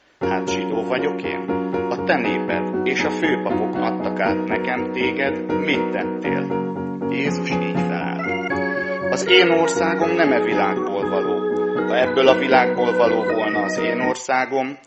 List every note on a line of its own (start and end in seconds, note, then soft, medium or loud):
0.21 0.40 F#3 loud
0.21 0.40 C#4 medium
0.21 0.40 F4 medium
0.21 0.40 A#4 loud
0.47 0.65 F#3 medium
0.47 0.65 C#4 medium
0.47 0.65 F4 medium
0.47 0.66 A#4 loud
0.71 0.90 F#3 medium
0.71 0.90 C#4 medium
0.71 0.90 F4 medium
0.71 0.91 A#4 medium
0.97 1.15 F#3 medium
0.97 1.15 C#4 medium
0.97 1.16 F4 medium
0.97 1.16 A#4 medium
1.23 1.40 F#3 medium
1.23 1.41 C#4 medium
1.23 1.41 F4 medium
1.23 1.41 A#4 medium
1.48 1.66 F#3 loud
1.48 1.66 C#4 medium
1.48 1.66 F4 medium
1.48 1.66 A#4 loud
1.72 1.90 F#3 loud
1.72 1.91 C#4 medium
1.72 1.91 F4 medium
1.72 1.91 A#4 loud
1.97 2.15 F#3 medium
1.97 2.16 C#4 medium
1.97 2.16 F4 medium
1.97 2.16 A#4 medium
2.24 2.41 F#3 loud
2.24 2.41 B3 medium
2.24 2.41 D#4 medium
2.24 2.41 G#4 loud
2.48 2.66 F#3 loud
2.48 2.66 B3 medium
2.48 2.66 D#4 medium
2.48 2.66 G#4 loud
2.73 2.91 F#3 medium
2.73 2.91 B3 medium
2.73 2.91 D#4 medium
2.73 2.91 F#4 medium
2.99 3.16 F#3 medium
2.99 3.16 B3 medium
2.99 3.17 D#4 medium
2.99 3.17 G#4 loud
2.99 3.22 A#5 medium
3.23 3.41 F#3 medium
3.23 3.41 B3 medium
3.23 3.41 D#4 medium
3.23 3.42 G#4 medium
3.23 3.59 G#5 medium
3.49 3.66 F#3 loud
3.49 3.67 B3 medium
3.49 3.67 D#4 loud
3.49 3.67 F4 loud
3.63 3.74 F#5 medium
3.74 3.91 F#3 loud
3.74 3.92 B3 medium
3.74 3.92 D#4 medium
3.74 3.92 F#4 loud
3.74 3.98 F5 medium
3.99 4.16 F#3 medium
3.99 4.17 B3 medium
3.99 4.17 D#4 medium
3.99 4.17 G#4 medium
3.99 4.23 D#5 medium
4.25 4.42 F#3 medium
4.25 4.42 B3 medium
4.25 4.42 D#4 loud
4.25 4.42 A#4 loud
4.50 4.67 F#3 medium
4.50 4.67 B3 medium
4.50 4.67 D#4 medium
4.50 4.68 A#4 loud
4.75 4.92 F#3 medium
4.75 4.92 B3 medium
4.75 4.93 D#4 medium
4.75 4.93 A#4 medium
5.00 5.17 F#3 medium
5.00 5.17 B3 medium
5.00 5.18 D#4 medium
5.00 5.18 A#4 medium
5.24 5.42 F#3 medium
5.24 5.42 B3 medium
5.24 5.42 D#4 medium
5.24 5.43 A#4 medium
5.49 5.67 F#3 loud
5.49 5.67 B3 medium
5.49 5.67 D#4 medium
5.49 5.67 A#4 loud
5.73 5.91 F#3 loud
5.73 5.91 B3 loud
5.73 5.92 D#4 medium
5.73 5.92 A#4 loud
5.98 6.16 F#3 medium
5.98 6.17 B3 medium
5.98 6.17 D#4 medium
5.98 6.17 A#4 medium
6.23 6.41 C#3 loud
6.23 6.42 F#3 medium
6.23 6.42 A#3 medium
6.23 6.42 C#4 medium
6.23 6.42 A#4 loud
6.49 6.67 C#3 medium
6.49 6.67 F#3 medium
6.49 6.68 A#3 medium
6.49 6.67 C#4 medium
6.49 6.68 A#4 loud
6.74 6.92 C#3 medium
6.74 6.92 F#3 medium
6.74 6.92 A#3 medium
6.74 6.93 C#4 medium
6.74 6.93 A#4 medium
7.00 7.18 C#3 medium
7.00 7.18 F#3 medium
7.00 7.18 A#3 medium
7.00 7.18 C#4 medium
7.00 7.18 A#4 medium
7.25 7.42 F3 medium
7.25 7.43 B3 medium
7.25 7.43 C#4 medium
7.25 7.43 G#4 medium
7.50 7.67 F3 medium
7.50 7.68 B3 medium
7.50 7.68 C#4 medium
7.50 7.68 G#4 loud
7.75 7.92 F3 loud
7.75 7.93 B3 medium
7.75 7.93 C#4 medium
7.75 7.93 G#4 loud
7.75 7.99 F5 medium
8.00 8.17 F3 medium
8.00 8.18 B3 medium
8.00 8.18 C#4 medium
8.00 8.18 G#4 medium
8.00 8.23 A#5 medium
8.19 8.25 E5 medium
8.23 8.43 F#3 medium
8.23 8.43 C#4 medium
8.23 8.43 F4 medium
8.23 8.44 A#4 medium
8.23 8.48 F5 medium
8.50 8.67 F#3 loud
8.50 8.68 C#4 medium
8.50 8.68 F4 medium
8.50 8.68 G#4 loud
8.50 9.21 C#5 loud
8.76 8.93 F#3 medium
8.76 8.93 C#4 medium
8.76 8.93 F4 medium
8.76 8.94 G#4 medium
9.01 9.18 F#3 medium
9.01 9.19 C#4 medium
9.01 9.19 F4 medium
9.01 9.19 C#5 medium
9.26 9.44 F#3 medium
9.26 9.44 C#4 medium
9.26 9.44 F4 medium
9.26 9.61 A#4 medium
9.26 9.44 A#4 medium
9.51 9.69 F#3 medium
9.51 9.69 C#4 medium
9.51 9.69 F4 medium
9.51 9.69 A#4 medium
9.64 10.02 A#4 medium
9.75 9.93 F#3 medium
9.75 9.93 C#4 medium
9.75 9.93 F4 medium
9.75 9.94 A#4 medium
10.00 10.18 F#3 medium
10.00 10.18 C#4 medium
10.00 10.19 F4 medium
10.00 10.78 G#4 medium
10.00 10.19 A#4 medium
10.26 10.43 F#3 medium
10.26 10.44 B3 medium
10.26 10.44 D#4 medium
10.26 10.44 G#4 medium
10.51 10.68 F#3 loud
10.51 10.69 B3 medium
10.51 10.69 D#4 loud
10.51 10.69 G#4 loud
10.76 10.93 F#3 medium
10.76 10.94 B3 medium
10.76 10.94 D#4 medium
10.76 10.87 F#4 medium
10.76 10.94 G#4 medium
11.01 11.18 F#3 medium
11.01 11.19 B3 medium
11.01 11.19 D#4 medium
11.01 11.19 G#4 medium
11.01 11.79 G#4 medium
11.24 11.43 F#3 medium
11.24 11.43 B3 medium
11.24 11.43 D#4 medium
11.24 11.43 G#4 medium
11.50 11.68 F#3 medium
11.50 11.68 B3 medium
11.50 11.69 D#4 medium
11.50 11.69 G#4 medium
11.75 11.93 F#3 medium
11.75 11.93 B3 medium
11.75 11.94 D#4 medium
11.75 11.94 G#4 loud
11.75 12.01 A#4 medium
12.00 12.18 F#3 medium
12.00 12.19 B3 medium
12.00 12.19 D#4 medium
12.00 12.19 G#4 medium
12.04 13.32 B4 medium
12.25 12.43 F#3 medium
12.25 12.43 B3 medium
12.25 12.43 D#4 medium
12.25 12.44 A#4 medium
12.50 12.68 F#3 loud
12.50 12.69 B3 medium
12.50 12.69 D#4 medium
12.50 12.69 A#4 loud
12.75 12.93 F#3 medium
12.75 12.94 B3 medium
12.75 12.94 D#4 medium
12.75 12.94 A#4 medium
13.01 13.19 F#3 medium
13.01 13.19 B3 medium
13.01 13.19 D#4 medium
13.01 13.20 A#4 medium
13.26 13.44 F#3 medium
13.26 13.44 B3 medium
13.26 13.44 D#4 medium
13.26 13.45 A#4 medium
13.26 14.14 D#5 medium
13.52 13.69 F#3 medium
13.52 13.70 B3 medium
13.52 13.70 D#4 medium
13.52 13.70 A#4 medium
13.76 13.94 F#3 medium
13.76 13.94 B3 medium
13.76 13.95 D#4 medium
13.76 13.95 A#4 loud
14.02 14.14 F#3 medium
14.02 14.14 B3 medium
14.02 14.14 D#4 medium
14.02 14.14 A#4 medium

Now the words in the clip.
Hát zsidó vagyok én? A te néped és a főpapok adtak át nekem téged, mit tettél? Jézus így felelt. Az én országom nem e világból való. Ha ebből a világból való volna az én országom,